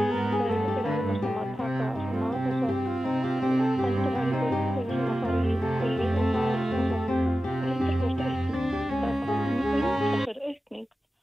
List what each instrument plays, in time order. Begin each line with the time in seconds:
Already playing: cello G#2, viola B3, flugelhorn G#4
0.12 cello G#2, nylon-string guitar B3, flugelhorn A#4
0.32 nylon-string guitar G#4
0.38 flugelhorn G#4
0.48 cello G2, viola A3, nylon-string guitar B3, flugelhorn A4
0.68 nylon-string guitar G4
0.85 cello D3, nylon-string guitar D4, flugelhorn B4
1.04 cello G2
1.22 cello A2, viola G3, nylon-string guitar G4
1.41 cello B2
1.59 cello C3, nylon-string guitar C4, viola C4
1.95 cello G2, flugelhorn D#4, nylon-string guitar G4
2.13 nylon-string guitar C4, flugelhorn F4
2.31 cello C3, flugelhorn G4, nylon-string guitar G4
2.51 nylon-string guitar C4
2.68 cello G2, flugelhorn G4, nylon-string guitar G4
2.87 flugelhorn F4
3.05 cello C3, nylon-string guitar C4, flugelhorn D#4
3.23 flugelhorn F4, nylon-string guitar G4
3.41 cello C3, nylon-string guitar C4, flugelhorn G4
3.60 flugelhorn A4
3.78 cello G2, flugelhorn G4, nylon-string guitar G4
3.97 nylon-string guitar C4
4.15 cello C3, nylon-string guitar G4
4.33 nylon-string guitar C4, flugelhorn D#4
4.52 cello G2, nylon-string guitar G4
4.88 cello C3, viola A#3, nylon-string guitar C4, flugelhorn F4
5.07 nylon-string guitar G4
5.24 cello F2, viola A3, nylon-string guitar C4, flugelhorn F4
5.44 flugelhorn G4
5.61 cello C3, nylon-string guitar G4, flugelhorn A4
5.80 nylon-string guitar C4, flugelhorn F4
5.97 cello F2, nylon-string guitar G4, flugelhorn G4
6.16 nylon-string guitar C4, flugelhorn A4
6.34 cello C3, nylon-string guitar G4, flugelhorn A4
6.54 flugelhorn F4
6.71 cello F2, nylon-string guitar C4, flugelhorn G4
6.90 nylon-string guitar G4, flugelhorn A4
7.08 cello F2, nylon-string guitar C4, flugelhorn G4
7.27 flugelhorn F4
7.44 cello C3, viola C4, flugelhorn F4, nylon-string guitar G4
7.63 nylon-string guitar C4, flugelhorn G4
7.80 cello F2, nylon-string guitar G4
8.00 nylon-string guitar C4
8.17 cello C3, viola C4, nylon-string guitar G4
8.35 cello F2
8.53 cello D#2, nylon-string guitar C4, viola D4
8.71 cello D2, nylon-string guitar G4
8.90 cello C#2, viola C#4, nylon-string guitar C#4
9.26 cello G#2, flugelhorn F4, nylon-string guitar G#4
9.46 nylon-string guitar C#4
9.63 cello C#2, flugelhorn G#4, nylon-string guitar G#4
9.82 nylon-string guitar C#4, flugelhorn A#4
9.99 cello G#2, flugelhorn G#4, nylon-string guitar G#4
10.18 flugelhorn C5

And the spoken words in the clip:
það er þeirra aðila sem að taka svona þessa uh, endurhæfingu þeirra sem að fara í kulnun og það er sem sagt 100% aukning. Það er bara umtalsverð aukning